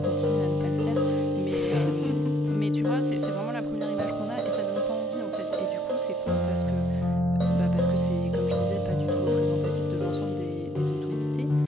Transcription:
Already playing: harp G2 D3 G4
0.04 kalimba C5
0.23 harp G3, kalimba A#4
0.60 harp D4
0.79 kalimba A4
0.96 harp G4, kalimba C5
1.53 kalimba A#4
1.72 harp D3, kalimba A4
2.09 harp A3
2.47 harp D4
2.85 harp F#4, kalimba C5
3.23 harp D4, kalimba D5
3.81 kalimba D5
3.98 harp A2, kalimba D#5
4.37 harp A3, kalimba D5
4.46 kalimba C5
4.53 kalimba D5
4.75 harp C4, kalimba C5
5.12 harp D#4
5.33 kalimba D#5
5.50 harp A4, kalimba D5
5.90 kalimba C5
6.26 harp F2, kalimba C5
6.64 harp C3
7.01 harp F3
7.40 harp A3, kalimba D5
7.78 harp C4, kalimba C5
8.33 kalimba A#4
8.51 harp G2, kalimba D5
8.89 harp D3
9.08 kalimba C5
9.26 harp A#3, kalimba A#4
9.63 harp D4, kalimba A4
10.00 harp F4, kalimba G4
10.75 harp D3, kalimba F#4
11.12 harp A3
11.50 harp D3

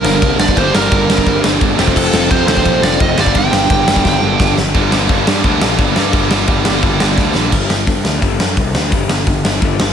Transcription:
Already playing: distorted electric guitar G2 D3 G3, overdriven electric guitar G2 D3 G3 A#3 D4, lead electric guitar A#4
0.04 picked electric bass G1, snare
0.22 picked electric bass C2, kick, ride
0.39 picked electric bass G1, lead electric guitar D5, snare
0.48 kick
0.56 picked electric bass G1, overdriven electric guitar G2 D3 G3 A#3 D4, lead electric guitar C5, kick, ride
0.75 picked electric bass G1, lead electric guitar A#4, snare
0.92 picked electric bass G1, kick, ride
1.08 picked electric bass G1, overdriven electric guitar G2 D3 G3 A#3 D4, snare
1.18 kick
1.26 picked electric bass G1, kick, ride
1.44 picked electric bass G1, snare
1.61 picked electric bass G1, kick, ride
1.76 picked electric bass F1, overdriven electric guitar F2 C3 F3 A3 C4, snare
1.87 kick
1.96 picked electric bass F1, lead electric guitar A4, kick, crash
2.13 picked electric bass F1, snare
2.29 overdriven electric guitar F2 C3 F3 A3 C4, picked electric bass F2, lead electric guitar C5, kick, ride
2.47 picked electric bass D#2, lead electric guitar C5, snare
2.57 kick
2.65 picked electric bass A#1, kick, ride
2.82 picked electric bass F1, lead electric guitar D5, snare
3.00 picked electric bass F1, lead electric guitar D#5, kick, ride
3.16 picked electric bass G1, overdriven electric guitar G2 D3 G3 A#3 D4, snare
3.20 lead electric guitar D5
3.26 kick
3.35 picked electric bass G1, lead electric guitar G5, kick, ride
3.52 picked electric bass G1, snare
3.69 picked electric bass G1, overdriven electric guitar G2 D3 G3 A#3 D4, kick, ride
3.87 picked electric bass G1, snare
3.96 kick
4.05 picked electric bass G1, kick, snare
4.23 picked electric bass G1
4.40 picked electric bass G1, kick, snare
4.58 picked electric bass G1, snare
4.74 picked electric bass G1, overdriven electric guitar G2 D3 G3 A#3 D4, kick, crash
4.91 picked electric bass G1, overdriven electric guitar G2 D3 G3 A#3 D4, snare
5.08 picked electric bass G1, overdriven electric guitar G2 D3 G3 A#3 D4, kick, crash
5.26 overdriven electric guitar G2 D3 G3 A#3 D4, picked electric bass G2, snare
5.43 picked electric bass D2, overdriven electric guitar G2 D3 G3 A#3 D4, kick, crash
5.61 picked electric bass A#1, overdriven electric guitar G2 D3 G3 A#3 D4, snare
5.77 picked electric bass G1, overdriven electric guitar G2 D3 G3 A#3 D4, kick, crash
5.95 overdriven electric guitar G2 D3 G3 A#3 D4, picked electric bass G2, snare
6.12 picked electric bass G1, overdriven electric guitar G2 D3 G3 A#3 D4, kick, crash
6.29 overdriven electric guitar G2 D3 G3 A#3 D4, snare
6.46 picked electric bass G1, overdriven electric guitar G2 D3 G3 A#3 D4, kick, crash
6.64 picked electric bass G1, overdriven electric guitar G2 D3 G3 A#3 D4, snare
6.82 picked electric bass G1, overdriven electric guitar G2 D3 G3 A#3 D4, kick, crash
6.99 picked electric bass G1, overdriven electric guitar G2 D3 G3 A#3 D4, snare
7.16 picked electric bass D2, overdriven electric guitar G2 D3 G3 A#3 D4, kick, snare
7.33 picked electric bass A#1, overdriven electric guitar G2 D3 G3 A#3 D4, snare
7.51 picked electric bass G1, overdriven electric guitar G2 D3 G3, kick, crash
7.68 picked electric bass G1, overdriven electric guitar G2 D3, snare
7.85 overdriven electric guitar G2 D3, picked electric bass G2, kick, open hi-hat
8.03 picked electric bass D2, overdriven electric guitar G2 D3, snare
8.20 picked electric bass G1, overdriven electric guitar G2 D3 G3, kick, open hi-hat
8.39 picked electric bass F#2, overdriven electric guitar G2 D3, snare
8.56 picked electric bass C2, overdriven electric guitar G2 D3, kick, open hi-hat
8.73 picked electric bass D2, overdriven electric guitar G2 D3, snare
8.90 picked electric bass G1, overdriven electric guitar G2 D3 G3, kick, open hi-hat
9.08 picked electric bass G1, overdriven electric guitar G2 D3, snare
9.25 picked electric bass G1, overdriven electric guitar G2 D3, kick, open hi-hat
9.43 picked electric bass G1, overdriven electric guitar G2 D3, snare
9.60 picked electric bass G1, overdriven electric guitar G2 D3 G3, kick, open hi-hat
9.78 picked electric bass G1, overdriven electric guitar G2 D3, snare

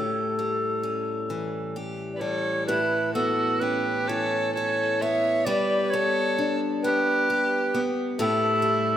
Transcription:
Already playing: steel-string acoustic guitar A2 A3 C#4 G4, flute A4
0.39 steel-string acoustic guitar G3
0.83 steel-string acoustic guitar C#4
1.30 steel-string acoustic guitar E3
1.76 steel-string acoustic guitar G4
2.14 fiddle B4, flute D5
2.19 steel-string acoustic guitar G3, fiddle A4, flute C#5
2.67 steel-string acoustic guitar A2 E4, fiddle E4, flute B4
3.14 steel-string acoustic guitar B3, fiddle F#4, flute A4
3.60 steel-string acoustic guitar C#4, fiddle G4, flute B4
4.07 steel-string acoustic guitar E3, fiddle A4, flute C#5
4.54 steel-string acoustic guitar E4, fiddle A4, flute C#5
5.01 steel-string acoustic guitar B3, fiddle C#5, flute E5
5.45 steel-string acoustic guitar G3 G4, fiddle B4, flute D5
5.90 steel-string acoustic guitar B3, flute C#5
5.94 fiddle A4
6.38 steel-string acoustic guitar D4
6.82 steel-string acoustic guitar B3, fiddle G4, flute B4
7.30 steel-string acoustic guitar G4
7.74 steel-string acoustic guitar B3
8.18 steel-string acoustic guitar A2 G4, fiddle E4, flute A4
8.62 steel-string acoustic guitar G3

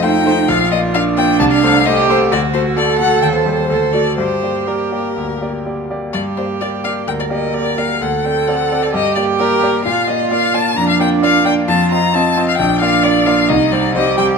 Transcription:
Already playing: grand piano F2 A3 F4 C5
0.03 grand piano A3 F4 C5, cello D#4, violin G5
0.26 grand piano A3 F4 C5
0.48 grand piano A#1, cello F4, violin F5
0.71 grand piano A#3 F4 D5, violin D#5
0.94 grand piano A#3 F4 D5, cello D4, violin F5
1.17 grand piano A#3 F4 D5, violin G5
1.40 grand piano C2, violin A5
1.51 violin F5
1.63 grand piano A3 A4 C5
1.86 grand piano A3 A4 C5, cello G4, violin D#5
2.09 grand piano A3 A4 C5, violin C5
2.31 grand piano D2, cello F#4, violin D5
2.54 grand piano A3 F#4 A4, violin C5
2.76 grand piano A3 F#4 A4, cello A4, violin D5
2.99 grand piano A3 F#4 A4, violin F#5
3.22 grand piano D#2, violin G5
3.33 violin C5
3.46 grand piano G3 G4 C5
3.69 grand piano D2, cello A4
3.93 grand piano A3 F#4 D5, violin D5
4.17 grand piano G2, cello G4, violin C5
4.42 grand piano A#3 G4 D5
4.67 grand piano A#3 G4 D5, violin A#4
4.92 grand piano A#3 G4 D5
5.17 grand piano D2
5.41 grand piano A#3 G4 D5
5.66 grand piano A#3 G4 D5
5.90 grand piano A#3 G4 D5
6.13 grand piano G2, cello G4, violin D5
6.37 grand piano A#3 G4 D5, violin C5
6.61 grand piano A#3 G4 D5, violin D5
6.84 grand piano A#3 G4 D5, violin F5
7.07 grand piano D2, cello A#4, violin G5
7.20 violin D5
7.30 grand piano A#3 G4 D5, violin D#5
7.54 grand piano A#3 G4 D5, violin D5
7.78 grand piano A#3 G4 D5, violin F5
8.01 grand piano D2, cello A4, violin F#5
8.24 grand piano C4 A4 D5, violin G5
8.47 grand piano C4 A4 D5, violin F#5
8.71 grand piano C4 A4 D5
8.83 violin D5
8.93 grand piano G2, cello G4, violin D#5
9.15 grand piano A#3 G4 D5, violin D5
9.39 grand piano A#3 G4 D5, violin A#4
9.63 grand piano A#3 G4 D5
9.85 grand piano A#2, cello F4, violin F5
10.07 grand piano A#3 F4 D5, violin D#5
10.31 grand piano A#3 F4 D5, violin F5
10.54 grand piano A#3 F4 D5, violin A5
10.77 grand piano F2, cello D4, violin A#5
10.89 violin F5
11.00 grand piano A#3 F4 D5, violin G5
11.22 grand piano A#3 F4 D5, violin F5
11.45 grand piano A#3 F4 D5, violin G5
11.68 grand piano F2, cello F4, violin A5
11.91 grand piano C4 F4 D#5, violin A#5
12.13 cello C4, grand piano C4 F4 D#5, violin A5
12.37 grand piano C4 F4 D#5
12.48 violin F5
12.58 grand piano A#1, cello D4, violin G5
12.80 grand piano A#3 F4 D5, violin F5
13.03 grand piano A#3 F4 D5, violin D5
13.26 grand piano A#3 F4 D5, violin F5
13.49 grand piano C2, cello D#4, violin D#5
13.72 grand piano G3 C4 C5, violin D5
13.94 grand piano G3 C4 C5, cello G4, violin D#5
14.17 grand piano G3 C4 C5, violin G5

